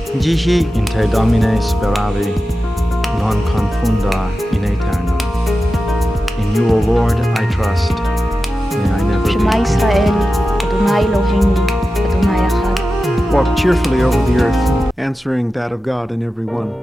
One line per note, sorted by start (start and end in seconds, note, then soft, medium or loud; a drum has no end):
0.00 0.87 A#3 loud
0.00 1.55 D#4 medium
0.06 2.22 G#4 medium
0.06 shaker medium
0.20 0.57 A#1 medium
0.20 kick loud
0.20 shaker soft
0.33 shaker soft
0.47 0.74 F4 medium
0.60 0.98 A#1 medium
0.60 kick medium
0.60 shaker medium
0.74 2.63 F4 medium
0.74 udu medium
0.74 shaker soft
0.87 1.41 A#3 medium
0.87 finger snap loud
0.87 shaker soft
1.02 1.38 A#1 medium
1.02 shaker soft
1.14 3.29 G#3 medium
1.14 shaker medium
1.28 udu medium
1.28 shaker soft
1.41 1.79 A#1 medium
1.41 3.03 A#3 medium
1.41 kick loud
1.41 shaker soft
1.55 3.71 D#4 medium
1.55 shaker soft
1.68 udu medium
1.68 shaker medium
1.83 2.19 F1 medium
1.83 shaker soft
1.96 finger snap loud
1.96 shaker soft
2.22 4.38 G#4 medium
2.22 shaker medium
2.36 2.73 A#1 medium
2.36 kick loud
2.36 shaker soft
2.49 kick medium
2.49 shaker soft
2.63 2.90 F4 medium
2.76 3.14 A#1 medium
2.76 udu loud
2.76 shaker medium
2.91 4.79 F4 medium
2.91 shaker soft
3.03 3.57 A#3 medium
3.03 finger snap loud
3.03 shaker soft
3.17 3.54 A#1 medium
3.17 kick loud
3.17 shaker soft
3.30 5.45 G#3 medium
3.30 shaker medium
3.45 udu medium
3.45 shaker soft
3.57 3.95 A#1 medium
3.57 5.20 A#3 loud
3.57 kick loud
3.57 shaker soft
3.71 5.87 D#4 medium
3.71 shaker soft
3.85 shaker medium
3.98 4.35 F1 loud
3.98 shaker soft
4.12 finger snap medium
4.12 shaker soft
4.38 6.54 G#4 medium
4.38 shaker medium
4.53 4.89 A#1 loud
4.53 kick loud
4.53 shaker soft
4.66 shaker soft
4.80 5.06 F4 medium
4.93 5.30 A#1 medium
4.93 kick loud
4.93 shaker medium
5.07 6.96 F4 medium
5.07 udu medium
5.07 shaker soft
5.20 5.73 A#3 medium
5.20 finger snap loud
5.20 shaker soft
5.34 5.70 A#1 medium
5.34 shaker soft
5.46 9.36 G#3 medium
5.46 shaker medium
5.61 udu medium
5.61 shaker soft
5.73 6.11 A#1 loud
5.73 7.63 A#3 loud
5.73 kick loud
5.73 shaker soft
5.88 8.04 D#4 medium
5.88 shaker soft
6.00 udu medium
6.00 shaker medium
6.15 6.51 F1 medium
6.15 kick medium
6.15 shaker soft
6.28 finger snap medium
6.28 shaker soft
6.42 shaker soft
6.54 7.22 G#4 medium
6.54 shaker medium
6.69 7.10 A#1 medium
6.69 kick loud
6.69 shaker soft
6.82 kick medium
6.82 shaker soft
6.96 9.12 F4 medium
7.09 7.52 A#2 medium
7.09 udu loud
7.09 shaker medium
7.23 8.71 G#4 medium
7.23 shaker soft
7.36 9.48 A#4 medium
7.36 finger snap loud
7.36 shaker soft
7.50 7.87 F2 medium
7.50 kick loud
7.50 shaker soft
7.63 7.90 A#3 medium
7.63 shaker medium
7.77 udu medium
7.77 shaker soft
7.90 8.27 A#1 loud
7.90 9.52 A#3 medium
7.90 kick loud
7.90 shaker soft
8.04 10.21 D#4 medium
8.04 shaker soft
8.17 shaker medium
8.31 8.68 F1 loud
8.31 shaker soft
8.44 8.94 C#4 medium
8.44 finger snap medium
8.44 shaker soft
8.71 10.87 G#4 medium
8.71 mid tom medium
8.71 shaker medium
8.85 9.22 A#1 medium
8.85 kick loud
8.85 shaker soft
8.98 9.48 F4 loud
8.98 shaker soft
9.12 9.39 F4 medium
9.25 9.63 A#1 loud
9.25 kick loud
9.25 shaker medium
9.39 11.29 F4 medium
9.39 udu medium
9.39 shaker soft
9.51 10.06 A#3 medium
9.51 10.08 G4 loud
9.51 finger snap medium
9.51 shaker soft
9.66 10.03 A#1 medium
9.66 mid tom medium
9.66 shaker soft
9.79 11.94 G#3 medium
9.79 shaker medium
9.94 udu medium
9.94 shaker soft
10.06 10.44 A#1 medium
10.06 11.68 A#3 loud
10.06 10.62 G#4 loud
10.06 kick loud
10.06 shaker soft
10.21 12.37 D#4 medium
10.21 shaker soft
10.34 udu medium
10.34 shaker medium
10.47 10.84 F1 loud
10.47 shaker soft
10.60 11.69 A#4 loud
10.60 finger snap medium
10.60 shaker soft
10.87 13.03 G#4 medium
10.87 mid tom medium
10.87 shaker medium
11.01 11.38 A#1 medium
11.01 kick loud
11.01 shaker soft
11.14 kick medium
11.14 shaker soft
11.29 11.55 F4 medium
11.41 11.79 A#1 medium
11.41 udu medium
11.41 shaker medium
11.56 13.45 F4 medium
11.56 shaker soft
11.69 12.22 A#3 medium
11.69 finger snap medium
11.69 shaker soft
11.82 12.19 A#1 medium
11.82 kick loud
11.82 shaker soft
11.95 14.11 G#3 medium
11.95 shaker medium
12.10 udu medium
12.10 shaker soft
12.22 12.60 A#1 loud
12.22 13.85 A#3 loud
12.22 12.48 D#4 loud
12.22 kick loud
12.22 shaker soft
12.37 14.53 D#4 medium
12.37 shaker soft
12.50 12.78 F4 loud
12.50 shaker medium
12.64 13.00 F1 medium
12.64 shaker soft
12.76 12.85 G4 loud
12.76 finger snap medium
12.76 shaker soft
12.84 12.93 F4 medium
12.91 13.06 G4 loud
13.04 13.33 F4 loud
13.04 14.91 G#4 medium
13.04 mid tom medium
13.04 shaker medium
13.18 13.54 A#1 loud
13.18 kick loud
13.18 shaker soft
13.31 13.85 D#4 medium
13.31 shaker soft
13.45 13.72 F4 medium
13.58 13.95 A#1 medium
13.58 kick medium
13.58 shaker medium
13.72 14.91 F4 medium
13.72 udu medium
13.72 shaker soft
13.84 14.38 A#3 medium
13.84 finger snap loud
13.84 shaker soft
13.99 14.35 A#1 medium
13.99 mid tom medium
13.99 shaker soft
14.12 14.91 G#3 medium
14.12 14.24 C#4 loud
14.12 shaker medium
14.26 udu medium
14.26 shaker soft
14.38 14.76 A#1 loud
14.38 14.91 A#3 loud
14.38 14.91 C4 loud
14.38 kick loud
14.38 shaker soft
14.53 14.91 D#4 medium
14.53 shaker soft
14.65 mid tom medium
14.65 udu medium
14.65 shaker medium
14.80 14.91 F1 loud
14.80 kick medium
14.80 shaker soft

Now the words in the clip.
慈悲 In te domine speravi, non confundar in aeternum. In you, O Lord, I trust. May I never Shema be Israel, confounded. Adonai Eloheinu, Adonai Echad. Walk cheerfully over the earth, answering that of God in every one.